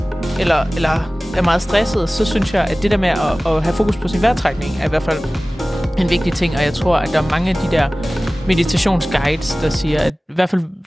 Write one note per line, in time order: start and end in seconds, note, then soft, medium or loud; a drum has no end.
0.00 0.93 F3 medium
0.00 0.93 G#3 medium
0.00 0.93 C4 medium
0.00 0.94 D#4 medium
0.00 0.94 G#4 medium
0.12 0.19 D#4 medium
0.12 cross-stick medium
0.12 high conga medium
0.23 0.55 F1 loud
0.23 0.28 F4 loud
0.23 snare medium
0.23 closed hi-hat medium
0.23 open hi-hat loud
0.29 snare medium
0.29 closed hi-hat medium
0.35 cross-stick medium
0.35 snare medium
0.35 closed hi-hat medium
0.35 muted conga medium
0.35 high conga medium
0.42 snare medium
0.42 closed hi-hat medium
0.47 0.56 C5 medium
0.47 kick loud
0.47 snare loud
0.47 closed hi-hat medium
0.60 0.92 F1 medium
0.60 muted conga medium
0.60 low conga medium
0.72 0.80 D#4 medium
0.72 closed hi-hat medium
0.72 open hi-hat loud
0.85 0.92 D#4 medium
0.85 snare soft
0.95 1.06 F1 loud
0.95 1.66 F3 medium
0.95 1.66 G#3 medium
0.95 1.67 C4 medium
0.95 1.67 D#4 medium
0.95 1.01 F4 loud
0.95 1.67 G4 medium
0.95 kick loud
0.95 closed hi-hat medium
0.95 muted conga soft
1.20 1.29 C5 medium
1.20 closed hi-hat medium
1.20 open hi-hat loud
1.20 muted conga medium
1.33 1.65 F1 loud
1.33 cross-stick medium
1.33 snare medium
1.45 1.53 D#4 medium
1.45 kick loud
1.45 snare loud
1.45 closed hi-hat medium
1.58 1.65 D#4 medium
1.58 snare soft
1.58 muted conga soft
1.69 2.02 F1 medium
1.69 2.88 F3 medium
1.69 2.88 G#3 medium
1.69 2.89 C4 medium
1.69 2.89 D#4 medium
1.69 1.74 F4 loud
1.69 2.89 G#4 medium
1.69 closed hi-hat medium
1.69 open hi-hat loud
1.82 snare medium
1.82 muted conga medium
1.94 2.02 C5 medium
1.94 kick loud
1.94 closed hi-hat medium
2.07 snare medium
2.18 2.50 F1 loud
2.18 2.26 D#4 medium
2.18 closed hi-hat medium
2.18 open hi-hat loud
2.18 muted conga medium
2.18 high conga loud
2.31 2.38 D#4 medium
2.31 cross-stick medium
2.31 snare soft
2.42 2.47 F4 loud
2.42 kick loud
2.42 snare loud
2.42 closed hi-hat medium
2.42 muted conga medium
2.55 2.87 F1 medium
2.55 snare medium
2.55 low conga medium
2.67 2.75 C5 medium
2.67 closed hi-hat medium
2.67 open hi-hat loud
2.79 muted conga medium
2.79 high conga medium
2.91 3.01 F1 loud
2.91 3.61 F3 medium
2.91 3.62 G#3 medium
2.91 3.62 C4 medium
2.91 3.00 D#4 medium
2.91 3.62 D#4 medium
2.91 3.62 G4 medium
2.91 kick loud
2.91 closed hi-hat medium
3.04 3.12 D#4 medium
3.04 muted conga medium
3.15 3.21 F4 loud
3.15 open hi-hat medium
3.15 open hi-hat loud
3.15 high conga medium
3.29 3.60 F1 loud
3.29 cross-stick medium
3.29 snare soft
3.40 3.48 C5 medium
3.40 kick loud
3.40 snare loud
3.40 closed hi-hat medium
3.53 snare medium
3.64 3.97 F1 medium
3.64 4.83 F3 medium
3.64 4.84 G#3 medium
3.64 4.84 C4 medium
3.64 3.73 D#4 medium
3.64 4.84 D#4 medium
3.64 4.84 G#4 medium
3.64 closed hi-hat medium
3.64 open hi-hat loud
3.64 muted conga medium
3.77 3.85 D#4 medium
3.77 high conga medium
3.89 3.94 F4 loud
3.89 kick loud
3.89 closed hi-hat medium
4.02 cross-stick medium
4.02 muted conga medium
4.02 high conga medium
4.13 4.52 F1 loud
4.13 4.22 G#4 medium
4.13 closed hi-hat medium
4.13 open hi-hat loud
4.26 cross-stick medium
4.26 muted conga medium
4.26 high conga medium
4.38 4.50 G4 medium
4.38 kick loud
4.38 snare loud
4.38 closed hi-hat medium
4.50 4.82 C2 medium
4.50 4.58 F4 medium
4.50 low conga medium
4.62 4.70 F4 medium
4.62 closed hi-hat medium
4.62 open hi-hat loud
4.62 muted conga soft
4.75 snare soft
4.86 4.96 D#1 loud
4.86 5.56 F3 medium
4.86 5.57 C4 medium
4.86 5.57 C#4 medium
4.86 4.95 D#4 medium
4.86 5.57 D#4 medium
4.86 5.57 G4 medium
4.86 kick loud
4.86 closed hi-hat medium
4.99 5.07 D#4 medium
5.11 5.19 C#5 medium
5.11 closed hi-hat medium
5.11 open hi-hat loud
5.11 muted conga soft
5.24 5.55 D#1 loud
5.24 cross-stick medium
5.24 snare medium
5.35 5.43 C5 medium
5.35 kick loud
5.35 snare loud
5.35 closed hi-hat medium
5.35 muted conga medium
5.48 snare soft
5.59 5.92 D#1 medium
5.59 6.78 F3 medium
5.59 6.79 C4 medium
5.59 6.79 C#4 medium
5.59 5.68 D#4 medium
5.59 6.79 D#4 medium
5.59 6.79 A#4 medium
5.59 closed hi-hat medium
5.59 open hi-hat loud
5.73 5.80 D#4 medium
5.73 snare medium
5.73 muted conga medium
5.84 5.92 C#5 medium
5.84 kick loud
5.84 closed hi-hat medium
5.97 snare medium
5.97 muted conga medium
6.08 6.41 D#1 loud
6.08 6.17 C5 medium
6.08 closed hi-hat medium
6.08 open hi-hat loud
6.08 high conga medium
6.21 cross-stick medium
6.21 snare soft
6.33 6.41 D#4 medium
6.33 kick loud
6.33 snare loud
6.33 closed hi-hat medium
6.33 muted conga medium
6.46 6.77 D#1 medium
6.46 6.53 D#4 medium
6.46 snare medium
6.46 low conga medium
6.56 6.65 C#5 medium
6.56 closed hi-hat medium
6.56 open hi-hat loud
6.56 muted conga medium
6.71 high conga medium
6.81 6.91 D#1 loud
6.81 7.51 F3 medium
6.81 7.52 C4 medium
6.81 7.52 C#4 medium
6.81 7.52 D#4 medium
6.81 7.52 G4 medium
6.81 6.90 C5 medium
6.81 kick loud
6.81 closed hi-hat medium
6.95 muted conga medium
7.06 7.14 D#4 medium
7.06 open hi-hat medium
7.06 open hi-hat loud
7.06 high conga medium
7.19 7.50 D#1 loud
7.19 7.26 D#4 medium
7.19 cross-stick medium
7.19 snare soft
7.19 muted conga medium
7.30 7.39 C#5 medium
7.30 kick loud
7.30 snare loud
7.30 closed hi-hat medium
7.43 snare medium
7.54 7.87 D#1 medium
7.54 8.73 F3 medium
7.54 8.74 C4 medium
7.54 8.74 C#4 medium
7.54 8.74 D#4 medium
7.54 8.74 A#4 medium
7.54 7.63 C5 medium
7.54 closed hi-hat medium
7.54 open hi-hat loud
7.54 muted conga medium
7.67 high conga medium
7.79 7.87 D#4 medium
7.79 kick loud
7.79 closed hi-hat medium
7.79 muted conga medium
7.92 7.99 D#4 medium
7.92 cross-stick medium
7.92 high conga medium
8.03 8.36 D#1 loud
8.03 8.12 C#5 medium
8.03 snare medium
8.03 closed hi-hat medium
8.03 open hi-hat loud
8.10 snare medium
8.10 closed hi-hat medium
8.16 cross-stick medium
8.16 snare medium
8.16 closed hi-hat medium
8.16 muted conga soft
8.16 high conga medium
8.22 snare medium
8.22 closed hi-hat medium
8.28 8.36 C5 medium
8.28 kick loud
8.28 snare loud
8.28 closed hi-hat medium
8.41 8.72 D#1 medium
8.41 muted conga medium
8.41 low conga medium
8.52 8.61 D#4 medium
8.52 closed hi-hat medium
8.52 open hi-hat loud
8.65 8.72 D#4 medium
8.65 snare soft
8.76 8.86 D#1 loud
8.76 9.47 F3 medium
8.76 9.47 C4 medium
8.76 9.47 C#4 medium
8.76 9.47 D#4 medium
8.76 9.47 G4 medium
8.76 8.85 C#5 medium
8.76 kick loud
8.76 closed hi-hat medium
8.76 muted conga medium
9.01 9.09 C5 medium
9.01 closed hi-hat medium
9.01 open hi-hat loud
9.01 muted conga medium
9.14 9.45 D#1 loud
9.14 cross-stick medium
9.14 snare medium
9.25 9.34 D#4 medium
9.25 kick loud
9.25 snare loud
9.25 closed hi-hat medium
9.38 9.46 D#4 medium
9.38 snare soft
9.38 muted conga medium
9.49 9.82 D#1 medium
9.49 10.10 F3 medium
9.49 10.10 C4 medium
9.49 10.10 C#4 medium
9.49 10.10 D#4 medium
9.49 10.10 A#4 medium
9.49 9.58 C#5 medium
9.49 closed hi-hat medium
9.49 open hi-hat loud
9.63 snare medium
9.63 muted conga medium
9.74 9.82 C5 medium
9.74 kick loud
9.74 closed hi-hat medium
9.87 snare medium
9.98 10.10 D#1 loud
9.98 10.07 D#4 medium
9.98 closed hi-hat medium
9.98 open hi-hat loud
9.98 muted conga medium
9.98 high conga loud